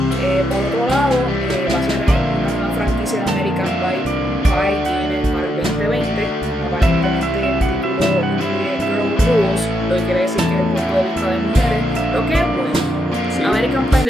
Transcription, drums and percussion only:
0.11 ride
0.31 tambourine
0.51 ride
0.89 snare, tambourine
1.11 snare
1.48 snare, tambourine
1.69 snare
1.89 snare
2.07 kick, closed hi-hat
2.48 closed hi-hat
2.87 kick, closed hi-hat
3.26 snare, closed hi-hat
3.66 closed hi-hat
4.06 closed hi-hat
4.45 kick, closed hi-hat
4.84 closed hi-hat
5.24 kick, closed hi-hat
5.64 snare, closed hi-hat
6.03 closed hi-hat
6.42 closed hi-hat
6.82 kick, closed hi-hat
7.21 closed hi-hat
7.61 kick, closed hi-hat
8.01 snare, closed hi-hat
8.40 closed hi-hat
8.80 closed hi-hat
9.19 kick, closed hi-hat
9.59 closed hi-hat
9.98 closed hi-hat
10.38 snare, closed hi-hat
10.77 closed hi-hat
11.16 closed hi-hat
11.55 kick, closed hi-hat, tambourine
11.95 closed hi-hat
12.34 kick, closed hi-hat, tambourine
12.74 snare, closed hi-hat, tambourine
13.14 closed hi-hat
13.52 closed hi-hat
13.92 kick, closed hi-hat, tambourine

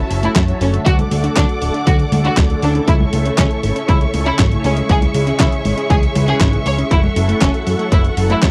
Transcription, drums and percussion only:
0.11 open hi-hat
0.23 closed hi-hat
0.36 kick, snare, clap, closed hi-hat
0.48 closed hi-hat
0.61 open hi-hat
0.74 closed hi-hat
0.86 kick, closed hi-hat
0.99 closed hi-hat, high conga
1.11 open hi-hat
1.24 closed hi-hat
1.37 kick, snare, clap, closed hi-hat
1.49 closed hi-hat
1.62 open hi-hat
1.74 closed hi-hat
1.87 kick, closed hi-hat
1.99 closed hi-hat
2.12 open hi-hat, high conga
2.25 closed hi-hat
2.37 kick, snare, clap, closed hi-hat
2.50 closed hi-hat
2.62 open hi-hat
2.75 closed hi-hat
2.88 kick, closed hi-hat
3.00 high conga
3.13 open hi-hat
3.26 closed hi-hat
3.38 kick, snare, clap, closed hi-hat
3.51 closed hi-hat
3.63 open hi-hat
3.76 closed hi-hat
3.89 kick, closed hi-hat
4.01 closed hi-hat
4.14 open hi-hat
4.26 closed hi-hat
4.39 kick, snare, clap, closed hi-hat
4.52 closed hi-hat
4.64 open hi-hat
4.77 closed hi-hat
4.89 kick, closed hi-hat
5.02 closed hi-hat, high conga
5.14 open hi-hat
5.27 closed hi-hat
5.40 kick, snare, clap, closed hi-hat
5.52 closed hi-hat
5.65 open hi-hat
5.78 closed hi-hat
5.90 kick, closed hi-hat
6.03 closed hi-hat
6.15 open hi-hat, high conga
6.28 closed hi-hat
6.41 kick, snare, clap, closed hi-hat
6.53 closed hi-hat
6.66 open hi-hat
6.79 closed hi-hat
6.91 kick, closed hi-hat
7.04 high conga
7.16 open hi-hat
7.29 closed hi-hat
7.42 kick, snare, clap, closed hi-hat
7.54 closed hi-hat
7.67 open hi-hat
7.79 closed hi-hat
7.92 kick, closed hi-hat
8.05 closed hi-hat
8.17 open hi-hat
8.30 closed hi-hat
8.42 kick, snare, clap, closed hi-hat

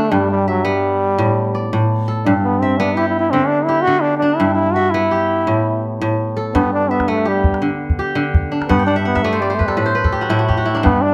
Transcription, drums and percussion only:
6.55 calabash thump, calabash click
6.83 calabash click
7.00 calabash thump, calabash click
7.18 calabash click
7.44 calabash thump
7.54 calabash click
7.90 calabash thump
8.34 calabash thump
8.62 calabash click
8.70 calabash thump, calabash click
8.97 calabash click
9.16 calabash thump, calabash click
9.34 calabash click
9.60 calabash thump
9.68 calabash click
10.05 calabash thump
10.23 calabash click
10.50 calabash thump
10.77 calabash click
10.86 calabash thump, calabash click

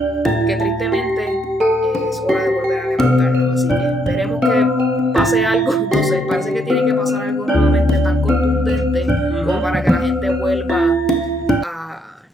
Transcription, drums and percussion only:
0.25 kendang high, kendang low
1.09 kendang slap
1.44 kendang slap
1.95 kendang high
2.12 kendang slap
2.29 kendang high
2.47 kendang slap
3.00 kendang high, kendang low
3.71 kendang low
3.89 kendang slap
4.06 kendang low
4.24 kendang slap
4.62 kendang slap
4.99 kendang slap
5.18 kendang high, kendang low
5.37 kendang slap
5.75 kendang slap
5.93 kendang high, kendang low
6.12 kendang slap
6.31 kendang high
6.51 kendang slap
6.90 kendang slap
7.29 kendang slap
7.89 kendang slap, kendang high
8.29 kendang high
8.69 kendang slap, kendang low
9.10 kendang low
9.49 kendang slap
9.89 kendang high, kendang low
10.29 kendang slap
11.09 kendang slap, kendang high
11.49 kendang high, kendang low

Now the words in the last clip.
que tristemente es hora de volver a levantarnos. Así que esperemos que pase algo, no sé, parece que tiene que pasar algo nuevamente tan contundente como para que la gente vuelva a,